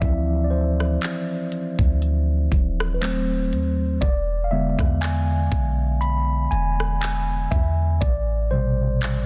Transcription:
0.00 0.98 D2 loud
0.00 3.03 E3 medium
0.00 0.02 F3 medium
0.00 1.48 F3 medium
0.00 0.02 C4 soft
0.00 1.48 C4 medium
0.00 1.48 E4 medium
0.00 0.44 D5 medium
0.00 3.04 E5 loud
0.00 3.04 F5 loud
0.00 3.04 A5 loud
0.00 kick loud
0.00 closed hi-hat medium
0.44 0.51 D5 medium
0.50 1.97 C5 medium
0.80 cross-stick medium
1.01 clap loud
1.01 closed hi-hat medium
1.52 closed hi-hat medium
1.79 2.49 D2 loud
1.79 kick medium
2.02 closed hi-hat medium
2.52 3.53 D#1 loud
2.52 kick medium
2.52 closed hi-hat medium
2.80 cross-stick medium
2.94 3.01 B4 medium
3.01 3.98 F#3 medium
3.01 3.98 A3 medium
3.01 3.98 C4 medium
3.01 4.04 C5 medium
3.01 clap loud
3.52 3.99 D#2 loud
3.52 closed hi-hat medium
4.01 4.76 E1 loud
4.01 4.46 D5 loud
4.01 kick loud
4.01 closed hi-hat medium
4.44 4.51 F5 medium
4.51 5.20 D3 medium
4.51 5.20 G#3 medium
4.51 5.20 B3 medium
4.51 5.03 E5 loud
4.79 5.49 E2 loud
4.79 kick loud
4.79 cross-stick medium
5.01 6.04 G#5 loud
5.01 clap loud
5.01 closed hi-hat medium
5.52 6.48 B1 loud
5.52 kick medium
5.52 closed hi-hat medium
6.01 6.53 B5 loud
6.01 closed hi-hat medium
6.51 7.48 E1 loud
6.51 6.98 G#5 loud
6.51 closed hi-hat medium
6.80 cross-stick medium
7.01 7.53 G#5 loud
7.01 clap loud
7.51 8.00 E2 loud
7.51 8.03 E5 medium
7.51 kick loud
7.51 closed hi-hat medium
8.01 9.25 A1 loud
8.01 8.53 D5 loud
8.01 kick loud
8.01 closed hi-hat medium
8.51 9.25 B2 medium
8.51 9.25 C3 medium
8.51 9.25 G3 medium
8.51 9.25 C5 medium
9.01 clap loud
9.01 closed hi-hat medium

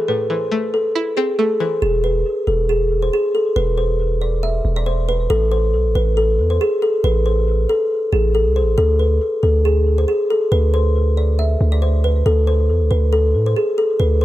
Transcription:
0.00 0.29 E3 medium
0.00 0.50 A3 medium
0.00 0.52 C4 medium
0.00 0.30 E4 loud
0.08 1.17 A2 medium
0.08 0.25 B4 loud
0.30 1.39 E3 medium
0.30 0.71 C5 medium
0.52 1.38 A3 loud
0.74 1.15 A4 medium
0.95 1.82 E4 loud
1.17 1.82 C4 medium
1.17 1.34 G#4 medium
1.39 1.82 A3 medium
1.39 1.56 A4 medium
1.60 1.82 E3 medium
1.60 1.77 C5 medium
1.82 2.24 E1 loud
1.82 1.99 G#4 loud
2.04 2.45 B4 medium
2.47 3.10 E1 loud
2.47 2.64 A4 medium
2.69 3.00 G#4 medium
3.02 3.10 C5 medium
3.13 3.30 G#4 medium
3.35 3.52 A4 medium
3.56 4.61 E1 loud
3.56 3.73 B4 loud
3.78 4.19 C5 medium
4.22 4.38 D5 medium
4.43 4.74 E5 medium
4.65 5.27 E1 loud
4.76 4.84 D5 medium
4.86 5.03 C5 medium
5.09 5.26 B4 medium
5.30 5.75 A1 loud
5.30 5.47 A4 loud
5.52 5.93 C5 medium
5.74 5.87 B1 loud
5.85 5.95 A1 loud
5.95 6.40 A1 loud
5.95 6.12 B4 medium
6.17 6.48 A4 medium
6.39 6.59 E2 loud
6.50 6.58 C5 medium
6.61 6.78 G#4 medium
6.82 6.99 A4 medium
7.04 7.67 A1 loud
7.04 7.21 B4 loud
7.26 7.67 C5 medium
7.69 8.10 A4 medium
8.12 8.47 A1 loud
8.12 8.30 G#4 medium
8.35 8.52 A4 medium
8.46 8.63 C2 loud
8.56 8.73 C5 medium
8.62 8.77 A1 loud
8.78 9.20 D2 loud
8.78 8.95 A4 loud
8.99 9.40 B4 medium
9.43 10.06 D2 loud
9.43 9.60 A4 medium
9.65 9.96 G#4 medium
9.98 10.06 C5 medium
10.08 10.25 G#4 medium
10.30 10.47 A4 medium
10.52 11.57 D2 loud
10.52 10.69 B4 loud
10.74 11.14 C5 medium
11.17 11.34 D5 medium
11.39 11.70 E5 medium
11.61 12.23 D2 loud
11.72 11.80 D5 medium
11.82 11.99 C5 medium
12.04 12.21 B4 medium
12.26 12.71 D2 loud
12.26 12.43 A4 loud
12.47 12.88 C5 medium
12.69 12.82 E2 loud
12.81 12.90 D2 loud
12.91 13.36 D2 loud
12.91 13.08 B4 medium
13.13 13.44 A4 medium
13.34 13.55 A2 loud
13.46 13.54 C5 medium
13.56 13.73 G#4 medium
13.78 13.95 A4 medium
14.00 14.25 D2 loud
14.00 14.17 B4 loud
14.21 14.25 C5 medium

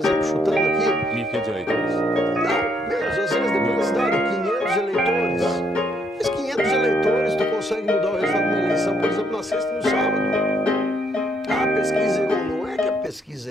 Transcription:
0.04 1.10 D#2 loud
0.04 0.52 D#4 medium
0.04 0.53 G4 medium
0.04 0.51 A#4 medium
0.04 0.50 C#5 medium
0.52 0.85 D#4 soft
0.52 0.85 A#4 soft
0.52 0.85 C#5 medium
0.57 1.65 D#5 medium
0.57 1.73 G5 medium
0.85 1.34 D#4 medium
0.85 1.34 G4 medium
0.85 1.34 A#4 medium
0.85 1.32 C#5 medium
1.33 1.67 D#4 soft
1.33 1.67 A#4 soft
1.33 1.67 C#5 medium
1.67 2.59 A#1 loud
1.67 2.16 D#4 medium
1.67 2.16 G4 soft
1.67 2.16 A#4 medium
1.67 2.15 C#5 medium
1.67 2.36 D#5 medium
1.71 2.31 A#4 medium
2.16 2.49 D#4 soft
2.16 2.49 A#4 soft
2.16 2.49 C#5 medium
2.36 2.96 C#5 medium
2.36 3.01 F5 medium
2.49 2.98 D#4 medium
2.49 2.98 G4 medium
2.49 2.98 A#4 medium
2.49 2.99 C#5 medium
2.99 3.31 D#4 soft
2.99 3.29 A#4 soft
2.99 3.31 C5 medium
2.99 3.33 D#5 medium
3.31 4.37 C#2 loud
3.31 3.80 F4 medium
3.31 3.79 G#4 medium
3.31 3.79 A#4 medium
3.31 3.94 A#4 medium
3.31 3.78 C#5 medium
3.35 3.82 C#5 medium
3.79 4.11 F4 soft
3.79 4.12 G#4 soft
3.79 3.98 C5 medium
3.79 4.12 C#5 soft
3.99 4.59 C#5 medium
3.99 4.49 F5 medium
4.12 4.61 F4 medium
4.12 4.60 G#4 medium
4.12 4.61 A#4 medium
4.12 4.59 C#5 medium
4.49 4.65 D#5 medium
4.60 4.92 F4 soft
4.60 4.93 G#4 soft
4.60 4.93 C#5 soft
4.65 4.74 D#5 medium
4.65 4.74 G5 medium
4.93 6.01 F2 loud
4.93 5.43 F4 medium
4.93 5.42 G#4 medium
4.93 5.42 A#4 medium
4.93 5.41 C#5 medium
4.98 6.23 F5 medium
4.98 5.09 G5 medium
5.09 6.23 G#5 medium
5.42 5.75 F4 soft
5.42 5.75 G#4 soft
5.42 5.75 C#5 soft
5.75 6.25 F4 medium
5.75 6.24 G#4 medium
5.75 6.24 A#4 medium
5.75 6.23 C#5 medium
6.24 6.57 F4 soft
6.24 6.58 G#4 soft
6.24 6.57 C#5 soft
6.57 7.50 D#2 loud
6.57 7.06 D#4 medium
6.57 7.06 G4 medium
6.57 7.06 A#4 medium
6.57 7.05 D#5 medium
6.57 8.18 D#5 medium
6.57 8.22 G5 medium
7.06 7.39 D#4 soft
7.06 7.39 A#4 soft
7.06 7.39 D#5 soft
7.39 7.88 D#4 medium
7.39 7.88 G4 medium
7.39 7.88 A#4 medium
7.39 7.87 D#5 medium
7.88 8.20 D#4 soft
7.88 8.21 A#4 medium
7.88 8.21 D#5 medium
8.20 9.27 A#1 medium
8.20 8.70 D#4 medium
8.20 8.69 G4 medium
8.20 8.70 A#4 medium
8.20 8.68 D#5 medium
8.20 9.82 D#5 medium
8.20 9.86 G5 medium
8.70 9.02 D#4 soft
8.70 9.02 A#4 soft
8.70 9.03 D#5 medium
9.02 9.52 D#4 medium
9.02 9.51 G4 medium
9.02 9.51 A#4 medium
9.02 9.50 D#5 medium
9.51 9.84 D#4 soft
9.51 9.85 A#4 soft
9.51 9.84 D#5 medium
9.84 10.90 G#1 loud
9.84 10.33 C4 medium
9.84 10.33 G4 medium
9.84 10.33 G#4 medium
9.84 10.31 D#5 medium
9.84 11.45 D#5 medium
9.84 11.46 G5 medium
10.33 10.65 C4 soft
10.33 10.65 G#4 soft
10.33 10.66 D#5 soft
10.66 11.15 C4 medium
10.66 11.15 G4 medium
10.66 11.14 G#4 medium
10.66 11.13 D#5 medium
11.14 11.47 C4 soft
11.14 11.47 G#4 soft
11.14 11.47 D#5 medium
11.47 12.40 D#2 medium
11.47 11.97 C4 medium
11.47 11.96 G4 soft
11.47 11.96 G#4 medium
11.47 11.95 D#5 medium
11.47 12.36 G5 medium
11.52 12.77 D#5 medium
11.96 12.29 C4 soft
11.96 12.29 G#4 soft
11.96 12.29 D#5 medium
12.29 12.79 C4 medium
12.29 12.78 G4 medium
12.29 12.78 G#4 medium
12.29 12.77 D#5 medium
12.36 12.76 F5 medium
12.78 13.07 C4 soft
12.78 13.07 G#4 soft
12.78 13.07 D#5 medium

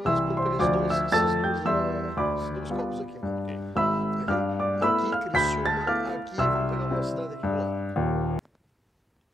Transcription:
0.05 0.48 C2 soft
0.05 0.49 E3 medium
0.05 0.35 E5 medium
0.05 0.35 C6 medium
0.05 0.37 E6 medium
0.37 0.58 C5 soft
0.37 0.59 C6 medium
0.59 1.01 D2 medium
0.59 1.02 F3 medium
0.59 0.89 D5 medium
0.59 0.90 D6 medium
0.90 1.11 E5 medium
0.90 1.12 E6 medium
1.12 1.54 F2 medium
1.12 1.55 A3 medium
1.12 1.41 A5 medium
1.12 1.41 E6 medium
1.12 1.43 A6 loud
1.44 1.64 G5 medium
1.44 1.65 G6 medium
1.65 2.07 E2 medium
1.65 2.08 G3 medium
1.65 2.14 E5 medium
1.65 2.15 C6 medium
1.65 2.18 E6 medium
2.17 2.62 D2 medium
2.17 3.50 D5 medium
2.17 3.50 B5 medium
2.17 3.54 D6 medium
2.70 2.99 G3 soft
2.70 2.99 B3 soft
2.70 2.99 F4 soft
3.23 3.67 G2 medium
3.76 4.18 G#1 medium
3.76 4.18 G#2 medium
3.76 4.26 E5 medium
3.76 4.25 B5 medium
3.76 4.29 E6 medium
4.28 4.73 G2 medium
4.28 4.58 F5 soft
4.28 4.58 D6 medium
4.28 4.59 F6 medium
4.60 4.80 D5 medium
4.60 4.81 D6 medium
4.82 5.11 A3 medium
4.82 5.11 B3 medium
4.82 5.11 E4 soft
4.82 5.11 E5 medium
4.82 5.11 B5 medium
4.82 5.12 E6 loud
5.12 5.33 F5 medium
5.12 5.34 F6 medium
5.34 5.78 D2 medium
5.34 5.63 B5 medium
5.34 5.63 G6 medium
5.34 5.65 B6 medium
5.66 5.86 A5 medium
5.66 5.87 A6 medium
5.87 6.16 A3 soft
5.87 6.16 B3 soft
5.87 6.16 E4 soft
5.87 6.37 F5 medium
5.87 6.36 D6 medium
5.87 6.39 F6 medium
6.38 6.83 C2 medium
6.38 7.72 E5 medium
6.38 7.71 C6 medium
6.38 7.75 E6 medium
6.91 7.20 G3 soft
6.91 7.20 C4 medium
6.91 7.21 E4 medium
7.43 7.88 G2 medium
7.96 8.39 D#1 medium
7.96 8.38 D#2 medium

